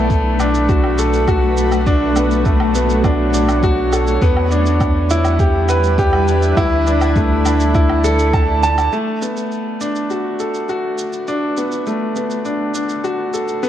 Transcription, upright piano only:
Already playing: A3 B3
0.40 D4
0.69 F#4
0.99 A4
1.28 F#4
1.87 D4
2.16 B3
2.46 A3
2.75 B3
3.04 D4
3.34 D4
3.63 F#4
3.93 A4
4.22 B3
4.52 D4
5.11 E4
5.40 G4
5.69 B4
5.99 G4
6.57 E4
6.87 D4
7.16 A3
7.45 D4
7.75 E4
8.04 A4
8.34 A5
8.63 A5
8.93 A3
9.22 B3
9.81 D4
10.10 F#4
10.40 A4
10.69 F#4
11.28 D4
11.58 B3
11.87 A3
12.16 B3
12.45 D4
12.75 D4
13.04 F#4
13.34 A4
13.63 B3

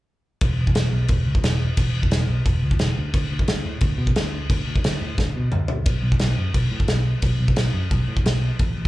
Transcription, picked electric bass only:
0.42 E1
0.59 E1
0.75 E1
0.92 B1
1.09 E1
1.25 C#2
1.43 E1
1.78 E1
1.92 E1
2.10 E1
2.27 B1
2.45 E1
2.62 C#2
2.80 E1
2.98 D2
3.14 D2
3.31 D2
3.48 D2
3.65 A2
3.82 D2
3.98 B2
4.17 D2
4.50 D2
4.67 D2
4.85 D2
5.01 A2
5.18 D2
5.36 B2
5.53 D2
5.86 B1
6.02 B1
6.21 B1
6.38 F#2
6.54 B1
6.71 A2
6.88 B1
7.22 B1
7.39 B1
7.57 B1
7.73 F#2
7.91 B1
8.08 A2
8.24 B1
8.60 A1
8.77 A1

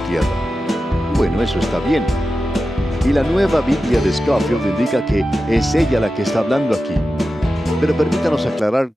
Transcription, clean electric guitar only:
0.20 B4
0.69 B4
1.15 G4
1.84 G4
3.95 A4
4.40 D5
4.86 E5
5.20 G5
5.56 F#5
5.81 E5
6.25 D5
6.51 D5
7.67 B4
8.14 D5

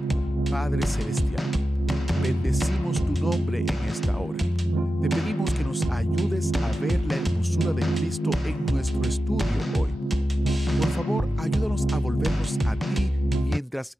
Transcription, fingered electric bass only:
0.11 C#2
0.83 G#1
1.54 C#2
2.09 F2
2.45 C#2
2.62 C#2
2.97 F2
3.69 C2
4.40 F2
5.47 C2
5.83 F2
6.54 C2
7.26 F2
8.33 C2
8.68 C#2
9.40 G#1
10.12 C#2
11.19 G#1
11.54 C#2
12.25 G#1
12.97 C#2
13.52 F2

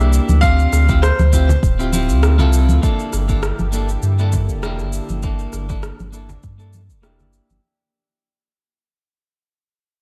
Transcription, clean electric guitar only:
Already playing: A#3 D4 E4 G4
0.42 C4 D4 F4 G4
0.89 C4 E4 F4 G4
1.33 C4 E4 F4 G4
1.79 C4 E4 F4 G4
1.93 C4 E4 F4 G4
2.39 C4 E4 F4 A4
2.82 A#3 D4 E4 A4
3.28 A#3 D4 E4 A4
3.72 A#3 D4 E4 A4
4.19 A#3 D4 E4 A4
4.63 A#3 D4 E4 G4
5.23 A#3 D4 E4 A4
5.69 A#3 D4 E4 A4
6.12 A#3 D4 E4 A4
6.58 A#3 D4 E4 A4
7.02 A#3 D4 E4 G4

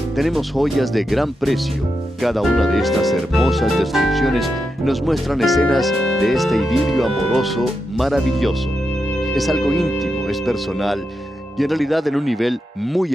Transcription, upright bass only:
Already playing: A1
0.33 G1
0.70 A#1
1.08 C2
1.31 muted upright bass stroke
1.44 C#2
1.81 F2
2.31 A2
2.43 D2
2.56 D#2
3.30 D2
3.90 D2
4.04 G1
4.41 C2
4.78 F1
5.54 D#2
6.18 muted upright bass stroke
6.32 D2
6.89 C2
7.03 F#1
7.18 G1
7.98 B1
8.17 C2

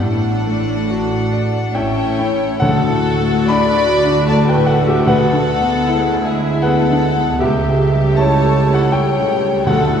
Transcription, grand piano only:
0.01 A2
0.47 A3
0.90 F#4
1.33 D5
1.75 A2 C#5 G5
2.19 C#4 E4
2.60 D2 A4 F#5
2.90 A2
3.20 A3
3.48 D4 D5 B5
3.76 F#4
4.04 D4
4.28 A3 D5 A5
4.49 B4 G5
4.55 A2
4.66 A4 F#5
4.82 A3
4.87 G4 E5
5.06 D2 B4 F#5
5.32 D3
5.61 B3
5.87 E4
6.13 G#4
6.24 G#4 E5
6.40 E4
6.62 B3 B4 F#5
6.91 D3
7.17 B3
7.41 C#2 G4 E5
7.68 C#3
7.93 G3
8.17 E4 C#5 A5
8.44 A4
8.68 E4
8.74 A4 F#5
8.91 G3 C#5 G5
9.20 C#3
9.42 G3
9.66 D2 A4 F#5
9.91 A2

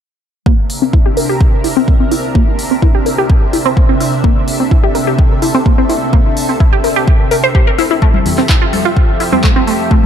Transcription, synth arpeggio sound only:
0.46 A#3
0.82 C4
0.93 E4
1.06 G4
1.17 A#4
1.29 G4
1.64 E4
1.77 C4
1.88 A#3
2.00 C4
2.12 E4
2.35 A#3
2.71 C4
2.82 E4
2.95 G4
3.06 A#4
3.18 G4
3.53 E4
3.66 C4
3.77 A#3
3.89 C4
4.00 E4
4.24 A#3
4.60 C4
4.71 E4
4.84 G4
4.95 A#4
5.07 G4
5.42 E4
5.55 C4
5.66 A#3
5.78 C4
5.89 E4
6.13 A#3
6.49 C4
6.60 E4
6.73 G4
6.84 A#4
6.96 G4
7.31 A#4
7.44 C5
7.55 G4
7.67 A#4
7.79 E4
7.91 E4
8.02 A3
8.38 C4
8.49 E4
8.62 F4
8.73 A4
8.85 F4
9.20 E4
9.33 C4
9.44 A3
9.56 C4
9.67 A3
9.91 A3

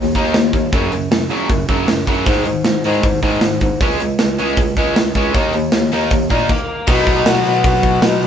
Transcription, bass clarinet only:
Already playing: D#2
0.15 D#2
0.34 D#2
0.53 D#2
0.73 F#2
0.92 F#2
1.11 F#2
1.49 F#2
1.69 F#2
1.89 F#2
2.07 F#2
2.26 G#2
2.46 G#2
2.65 G#2
2.84 G#2
3.03 G#2
3.22 G#2
3.43 G#2
3.61 G#2
3.81 C#2
4.00 C#2
4.20 C#2
4.40 C#2
4.58 C#2
4.77 C#2
4.97 C#2
5.15 C#2
5.34 D#2
5.54 D#2
5.73 D#2
5.93 D#2
6.11 D#2
6.30 A#2
6.88 B2
7.26 B2
7.45 B2
7.64 B2
8.02 B2
8.21 B2

